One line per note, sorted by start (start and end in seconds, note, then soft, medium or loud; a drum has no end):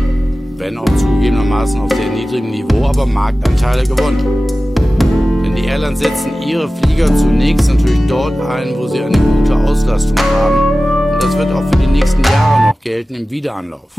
0.00 0.31 E1 loud
0.00 0.86 E3 medium
0.00 0.86 G3 medium
0.00 0.86 B3 medium
0.00 0.87 D4 medium
0.00 0.82 F#4 medium
0.83 4.96 A3 medium
0.83 3.96 F#4 medium
0.87 1.86 G1 loud
0.87 5.00 G3 medium
0.87 4.97 B3 medium
0.87 3.94 D4 medium
0.87 kick loud
0.87 closed hi-hat medium
0.91 3.95 G4 medium
1.38 1.89 B3 medium
1.90 3.96 B3 medium
1.90 3.44 F#4 medium
1.90 5.42 A4 medium
1.90 cross-stick loud
1.90 closed hi-hat medium
2.70 3.42 G1 medium
2.70 kick medium
2.94 closed hi-hat medium
3.45 4.73 G1 medium
3.45 5.12 F#4 medium
3.45 kick medium
3.45 closed hi-hat soft
3.59 closed hi-hat soft
3.73 closed hi-hat medium
3.85 closed hi-hat medium
3.97 5.12 B3 medium
3.97 4.24 D4 medium
3.97 4.24 F#4 medium
3.97 cross-stick loud
3.97 closed hi-hat medium
4.25 4.75 G4 medium
4.25 4.74 B4 medium
4.49 closed hi-hat medium
4.77 4.99 G1 loud
4.77 5.26 F#4 medium
4.77 5.10 A4 medium
4.77 kick loud
4.97 6.00 F1 loud
4.97 7.01 F3 medium
4.97 7.07 F3 medium
4.97 7.02 A3 medium
4.97 kick loud
4.97 closed hi-hat medium
5.01 7.03 C4 medium
5.01 7.05 E4 medium
5.05 5.10 G#4 medium
5.11 7.09 A4 medium
5.52 6.02 C4 medium
6.03 7.18 C4 medium
6.03 7.19 E4 medium
6.03 9.55 A4 medium
6.03 cross-stick loud
6.03 closed hi-hat medium
6.83 7.56 D1 medium
6.83 kick medium
7.03 9.13 D3 medium
7.03 9.08 F#3 medium
7.03 9.09 A3 medium
7.03 closed hi-hat medium
7.08 9.10 C#4 medium
7.08 9.11 D4 medium
7.12 8.10 A4 medium
7.59 8.09 A1 loud
7.59 7.87 E4 medium
7.59 kick medium
7.59 closed hi-hat medium
7.87 9.25 F#4 soft
8.11 10.17 C#4 medium
8.11 8.38 A4 medium
8.11 8.37 C#5 medium
8.39 8.88 B4 medium
8.91 9.40 F#4 medium
8.91 9.17 A4 medium
9.10 12.72 D3 medium
9.10 12.72 F#3 medium
9.10 12.72 A3 medium
9.10 closed hi-hat medium
9.14 11.23 D1 loud
9.14 12.72 D4 medium
9.14 12.72 E4 medium
9.14 kick loud
9.18 12.72 A4 medium
10.17 11.21 C#4 medium
10.17 10.71 C#5 loud
10.17 clap loud
10.17 closed hi-hat medium
10.70 11.73 D5 loud
11.21 11.70 F#1 loud
11.21 11.72 F#3 medium
11.21 12.72 E4 medium
11.21 closed hi-hat medium
11.73 12.26 D1 loud
11.73 12.72 F#3 medium
11.73 kick loud
12.02 cross-stick loud
12.24 12.72 A2 loud
12.24 12.72 C#4 medium
12.24 12.72 A5 loud
12.24 clap loud
12.24 closed hi-hat medium